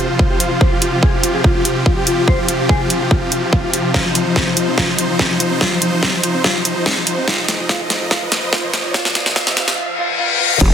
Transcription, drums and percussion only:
0.19 kick
0.40 closed hi-hat
0.61 kick
0.82 closed hi-hat
1.03 kick
1.23 closed hi-hat
1.44 kick
1.65 closed hi-hat
1.86 kick
2.07 closed hi-hat
2.28 kick
2.48 closed hi-hat
2.69 kick
2.90 closed hi-hat
3.11 kick
3.32 closed hi-hat
3.53 kick
3.74 closed hi-hat
3.94 kick, snare
4.15 closed hi-hat
4.36 kick, snare
4.57 closed hi-hat
4.78 kick, snare
4.99 closed hi-hat
5.19 kick, snare
5.40 closed hi-hat
5.61 kick, snare
5.82 closed hi-hat
6.03 kick, snare
6.24 closed hi-hat
6.44 kick, snare
6.65 closed hi-hat
6.86 kick, snare
7.07 closed hi-hat
7.28 kick, snare
7.48 snare, closed hi-hat
7.69 kick, snare
7.90 snare, closed hi-hat
8.11 kick, snare
8.32 snare, closed hi-hat
8.53 kick, snare
8.74 snare, closed hi-hat
8.94 kick, snare
9.05 snare
9.15 snare, closed hi-hat
9.26 snare
9.36 kick, snare
9.47 snare
9.57 snare, closed hi-hat
9.68 snare
10.61 kick, crash

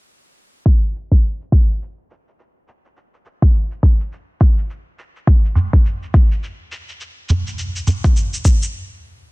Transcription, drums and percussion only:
0.66 kick, cabasa
0.83 cabasa
0.95 cabasa
1.12 kick, cabasa
1.24 cabasa
1.41 cabasa
1.52 kick, cabasa
1.70 cabasa
1.82 cabasa
2.11 cabasa
2.28 cabasa
2.40 cabasa
2.68 cabasa
2.85 cabasa
2.97 cabasa
3.14 cabasa
3.26 cabasa
3.42 kick, cabasa
3.54 cabasa
3.71 cabasa
3.83 kick, cabasa
4.00 cabasa
4.12 cabasa
4.41 kick, cabasa
4.58 cabasa
4.70 cabasa
4.99 cabasa
5.16 cabasa
5.27 kick, cabasa
5.45 cabasa
5.55 udu, cabasa
5.73 kick, cabasa
5.86 cabasa
6.03 cabasa
6.14 kick, cabasa
6.31 cabasa
6.43 cabasa
6.72 cabasa
6.89 cabasa
7.01 cabasa
7.29 udu, cabasa
7.47 cabasa
7.58 cabasa
7.76 cabasa
7.87 udu, cabasa
8.04 kick, cabasa
8.16 cabasa
8.33 cabasa
8.45 kick, cabasa
8.62 cabasa

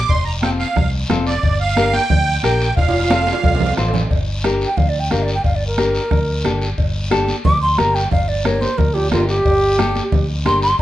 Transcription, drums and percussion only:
0.09 bombo low, cowbell, long guiro
0.42 bombo rim, cowbell, high conga, short guiro
0.60 short guiro
0.76 bombo low, bombo rim, cowbell, low conga, long guiro
1.10 bombo rim, cowbell, high conga, low conga, low timbale, short guiro
1.27 short guiro
1.43 bombo low, cowbell, long guiro
1.77 bombo rim, cowbell, high conga, short guiro
1.94 high conga, short guiro
2.10 bombo low, cowbell, low conga, long guiro
2.43 bombo rim, cowbell, high conga, short guiro
2.61 short guiro
2.77 bombo low, cowbell, high timbale, long guiro
2.89 high timbale
2.99 high timbale
3.10 bombo rim, cowbell, high conga, low timbale, short guiro
3.22 low timbale
3.27 high conga, short guiro
3.33 high timbale
3.43 bombo low, cowbell, low conga, low timbale, long guiro
3.55 low timbale
3.60 low conga
3.66 low timbale
3.77 bombo rim, cowbell, low timbale, short guiro
3.88 low timbale
3.94 low conga, short guiro
3.99 low timbale
4.11 bombo low, cowbell, long guiro
4.44 bombo rim, cowbell, high conga, short guiro
4.61 short guiro
4.77 bombo low, cowbell, low conga, long guiro
5.11 bombo rim, cowbell, high conga, short guiro
5.28 short guiro
5.44 bombo low, cowbell, long guiro
5.78 bombo rim, cowbell, high conga, short guiro
5.95 short guiro
6.11 bombo low, bombo rim, cowbell, low conga, long guiro
6.45 bombo rim, cowbell, high conga, short guiro
6.62 short guiro
6.78 bombo low, cowbell, long guiro
7.11 bombo rim, cowbell, high conga, short guiro
7.28 high conga, short guiro
7.45 bombo low, cowbell, low conga, long guiro
7.78 bombo rim, cowbell, high conga, short guiro
7.96 short guiro
8.11 bombo low, cowbell, low conga, long guiro
8.45 bombo rim, cowbell, high conga, short guiro
8.62 high conga, short guiro
8.78 bombo low, cowbell, low conga, long guiro
8.95 high timbale
9.12 bombo rim, cowbell, high conga, low conga, low timbale, short guiro
9.29 low timbale, short guiro
9.45 bombo low, cowbell, long guiro
9.79 bombo rim, cowbell, high conga, short guiro
9.95 high conga, short guiro
10.12 bombo low, cowbell, low conga, long guiro
10.46 bombo rim, cowbell, high conga, short guiro
10.62 short guiro

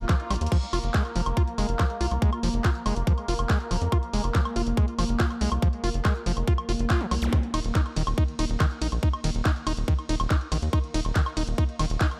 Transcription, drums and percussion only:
0.09 kick, clap, closed hi-hat, high woodblock
0.20 closed hi-hat
0.31 closed hi-hat, open hi-hat, high woodblock
0.36 closed hi-hat
0.41 closed hi-hat
0.46 closed hi-hat
0.52 kick, closed hi-hat, crash, high woodblock
0.62 closed hi-hat
0.73 open hi-hat, high woodblock
0.84 closed hi-hat
0.94 kick, clap, closed hi-hat
1.05 closed hi-hat, high woodblock
1.16 open hi-hat
1.26 closed hi-hat, high woodblock
1.37 kick, closed hi-hat
1.48 closed hi-hat
1.58 open hi-hat, high woodblock
1.69 closed hi-hat
1.79 kick, clap, closed hi-hat, high woodblock
1.90 closed hi-hat
2.01 open hi-hat
2.11 closed hi-hat, high woodblock
2.22 kick, closed hi-hat
2.33 closed hi-hat, high woodblock
2.43 open hi-hat
2.54 closed hi-hat
2.65 kick, clap, closed hi-hat, high woodblock
2.75 closed hi-hat
2.86 open hi-hat, high woodblock
2.96 closed hi-hat
3.07 kick, closed hi-hat
3.18 closed hi-hat, high woodblock
3.28 open hi-hat
3.39 closed hi-hat, high woodblock
3.50 kick, clap, closed hi-hat
3.60 closed hi-hat
3.71 open hi-hat, high woodblock
3.82 closed hi-hat
3.92 kick, closed hi-hat, high woodblock
4.03 closed hi-hat
4.13 open hi-hat
4.24 closed hi-hat, high woodblock
4.35 kick, clap, closed hi-hat
4.45 closed hi-hat, high woodblock
4.56 open hi-hat
4.67 closed hi-hat
4.77 kick, closed hi-hat, high woodblock
4.88 closed hi-hat
4.99 open hi-hat, high woodblock
5.09 closed hi-hat
5.20 kick, clap, closed hi-hat
5.30 closed hi-hat, high woodblock
5.41 open hi-hat
5.52 closed hi-hat, high woodblock
5.62 kick, closed hi-hat
5.73 closed hi-hat
5.84 open hi-hat, high woodblock
5.94 closed hi-hat
6.05 kick, clap, closed hi-hat, high woodblock
6.16 closed hi-hat
6.26 open hi-hat
6.37 closed hi-hat, high woodblock
6.47 kick, closed hi-hat
6.58 closed hi-hat, high woodblock
6.69 open hi-hat
6.79 closed hi-hat
6.90 kick, clap, closed hi-hat, high woodblock
7.01 closed hi-hat
7.11 open hi-hat, high woodblock
7.22 closed hi-hat
7.33 kick, closed hi-hat, high woodblock
7.43 closed hi-hat
7.54 open hi-hat, ride, high woodblock
7.64 closed hi-hat
7.75 kick, clap, closed hi-hat
7.86 closed hi-hat, high woodblock
7.96 open hi-hat, ride
8.07 closed hi-hat, high woodblock
8.18 kick, closed hi-hat
8.28 closed hi-hat
8.39 open hi-hat, ride, high woodblock
8.50 closed hi-hat
8.60 kick, clap, closed hi-hat, high woodblock
8.71 closed hi-hat
8.82 open hi-hat, ride
8.92 closed hi-hat, high woodblock
9.03 kick, closed hi-hat
9.13 closed hi-hat, high woodblock
9.24 open hi-hat, ride
9.35 closed hi-hat
9.45 kick, clap, closed hi-hat, high woodblock
9.56 closed hi-hat
9.67 open hi-hat, ride, high woodblock
9.77 closed hi-hat
9.88 kick, closed hi-hat
9.99 closed hi-hat, high woodblock
10.09 open hi-hat, ride
10.20 closed hi-hat, high woodblock
10.30 kick, clap, closed hi-hat
10.41 closed hi-hat
10.52 open hi-hat, ride, high woodblock
10.62 closed hi-hat
10.73 kick, closed hi-hat, high woodblock
10.84 closed hi-hat
10.94 open hi-hat, ride
11.05 closed hi-hat, high woodblock
11.16 kick, clap, closed hi-hat
11.26 closed hi-hat, high woodblock
11.37 open hi-hat, ride
11.47 closed hi-hat
11.58 kick, closed hi-hat, high woodblock
11.69 closed hi-hat
11.79 open hi-hat, ride, high woodblock
11.90 closed hi-hat
12.01 kick, clap, closed hi-hat
12.11 closed hi-hat, high woodblock

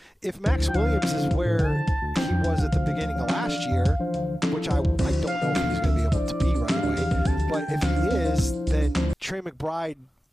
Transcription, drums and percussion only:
0.46 kick, closed hi-hat
0.60 closed hi-hat
0.74 closed hi-hat
1.03 snare, clap, closed hi-hat
1.31 kick, closed hi-hat
1.59 kick, closed hi-hat
1.87 kick, closed hi-hat
2.16 snare, clap, closed hi-hat
2.44 closed hi-hat
2.58 kick
2.72 kick, closed hi-hat
2.87 closed hi-hat
3.01 closed hi-hat
3.29 snare, clap, closed hi-hat
3.58 closed hi-hat
3.85 kick, closed hi-hat
4.14 closed hi-hat
4.42 snare, clap, closed hi-hat
4.71 kick, closed hi-hat
4.85 kick
4.99 kick, closed hi-hat, crash, shaker
5.12 closed hi-hat, shaker
5.27 closed hi-hat, shaker
5.42 shaker
5.56 snare, clap, closed hi-hat, shaker
5.70 shaker
5.84 kick, open hi-hat
5.98 shaker
6.12 kick, closed hi-hat, shaker
6.26 shaker
6.40 kick, closed hi-hat, shaker
6.55 shaker
6.69 snare, clap, closed hi-hat, shaker
6.83 shaker
6.97 open hi-hat, shaker
7.11 kick, shaker
7.25 kick, closed hi-hat, shaker
7.39 closed hi-hat, shaker
7.54 closed hi-hat, shaker
7.68 shaker
7.82 snare, clap, closed hi-hat, shaker
7.97 shaker
8.11 open hi-hat
8.25 shaker
8.38 kick, closed hi-hat, shaker
8.53 shaker
8.67 closed hi-hat, shaker
8.82 shaker
8.95 snare, clap, closed hi-hat, shaker
9.09 shaker

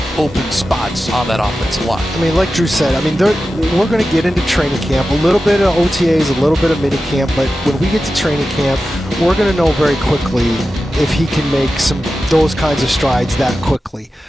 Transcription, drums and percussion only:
0.08 snare
0.17 open hi-hat
0.35 snare, open hi-hat
0.53 open hi-hat
0.71 kick, open hi-hat
0.89 open hi-hat
0.99 snare
1.08 snare, open hi-hat
1.25 open hi-hat
1.44 kick, open hi-hat
1.55 snare
1.63 kick, open hi-hat
1.80 snare, open hi-hat
1.99 kick, crash
2.36 kick, open hi-hat
2.46 snare
2.54 snare
2.72 snare
2.89 kick, crash
2.99 snare
3.07 open hi-hat
3.25 snare, open hi-hat
3.43 open hi-hat
3.61 kick, open hi-hat
3.81 open hi-hat
3.92 snare
3.99 snare, open hi-hat
4.18 open hi-hat
4.36 kick, open hi-hat
4.47 snare
4.55 kick, open hi-hat
4.74 snare, open hi-hat
4.92 kick, open hi-hat
5.11 kick, open hi-hat
5.29 open hi-hat
5.46 snare, open hi-hat
5.65 kick, open hi-hat
5.83 kick, crash
5.94 snare
6.01 open hi-hat
6.19 snare, open hi-hat
6.37 open hi-hat
6.55 kick, open hi-hat
6.74 open hi-hat
6.83 snare
6.91 snare, open hi-hat
7.11 open hi-hat
7.28 kick, open hi-hat
7.39 snare
7.47 kick, open hi-hat
7.66 snare, open hi-hat
7.84 kick, open hi-hat
8.03 snare
8.22 snare
8.40 snare
8.59 snare
8.76 kick, crash
8.94 kick, crash
9.04 snare
9.11 snare, crash
9.30 kick, crash
9.49 kick, crash
9.66 kick, crash
9.85 snare, crash
10.03 kick, crash
10.21 kick, crash
10.40 kick, crash
10.58 snare, crash
10.77 kick, crash
10.95 kick, crash
11.13 kick, snare, crash
11.31 snare, crash
11.50 crash
11.68 kick, crash
11.86 kick, crash
12.05 snare, crash
12.23 kick, crash
12.41 kick, crash
12.59 kick, snare, crash
12.77 snare, crash
12.95 kick, crash
13.13 kick, crash
13.31 kick, crash
13.40 snare
13.48 snare, crash
13.67 kick, crash

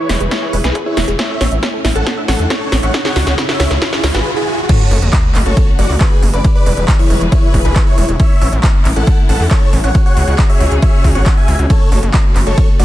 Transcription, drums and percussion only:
0.09 snare, open hi-hat
0.20 closed hi-hat
0.31 kick, snare, closed hi-hat
0.53 open hi-hat
0.64 snare, closed hi-hat
0.75 kick, closed hi-hat
0.97 snare, open hi-hat
1.08 closed hi-hat
1.19 kick, snare, closed hi-hat
1.41 snare, open hi-hat
1.52 closed hi-hat
1.63 kick, snare, closed hi-hat
1.85 snare, open hi-hat
1.96 closed hi-hat
2.07 kick, snare, closed hi-hat
2.28 snare, open hi-hat
2.39 closed hi-hat
2.50 kick, snare, closed hi-hat
2.72 snare, open hi-hat
2.83 closed hi-hat
2.94 kick, snare, closed hi-hat
3.05 snare
3.16 snare, open hi-hat
3.27 snare, closed hi-hat
3.38 kick, snare, closed hi-hat
3.49 snare
3.60 snare, open hi-hat
3.71 snare, closed hi-hat
3.82 kick, snare, closed hi-hat
3.93 snare
4.04 kick, snare, open hi-hat
4.15 snare, closed hi-hat
4.69 kick, closed hi-hat, ride, crash
4.91 open hi-hat
5.02 closed hi-hat
5.13 kick, clap, closed hi-hat, ride
5.35 clap, open hi-hat
5.46 closed hi-hat
5.57 kick, closed hi-hat, ride
5.79 open hi-hat
5.90 open hi-hat
6.01 kick, clap, closed hi-hat, ride
6.23 open hi-hat
6.34 closed hi-hat
6.44 kick, closed hi-hat, ride
6.66 open hi-hat
6.77 closed hi-hat
6.88 kick, clap, closed hi-hat, ride
6.99 open hi-hat
7.10 open hi-hat
7.21 closed hi-hat
7.32 kick, closed hi-hat, ride
7.54 kick, open hi-hat
7.65 closed hi-hat
7.76 kick, clap, closed hi-hat, ride
7.98 open hi-hat
8.09 closed hi-hat
8.20 kick, closed hi-hat, ride
8.42 open hi-hat
8.53 closed hi-hat
8.63 kick, clap, closed hi-hat, ride
8.85 clap, open hi-hat
8.96 closed hi-hat
9.07 kick, closed hi-hat, ride
9.29 open hi-hat
9.40 open hi-hat
9.51 kick, clap, closed hi-hat, ride
9.73 open hi-hat
9.84 closed hi-hat
9.95 kick, closed hi-hat, ride
10.17 open hi-hat
10.28 closed hi-hat
10.39 kick, clap, closed hi-hat, ride
10.50 open hi-hat
10.61 open hi-hat
10.72 closed hi-hat
10.82 kick, closed hi-hat, ride
11.04 kick, open hi-hat
11.15 closed hi-hat
11.26 kick, clap, closed hi-hat, ride
11.48 open hi-hat
11.59 closed hi-hat
11.70 kick, closed hi-hat, ride
11.92 open hi-hat
12.03 closed hi-hat
12.14 kick, clap, closed hi-hat, ride
12.36 clap, open hi-hat
12.47 closed hi-hat
12.58 kick, closed hi-hat, ride
12.80 open hi-hat

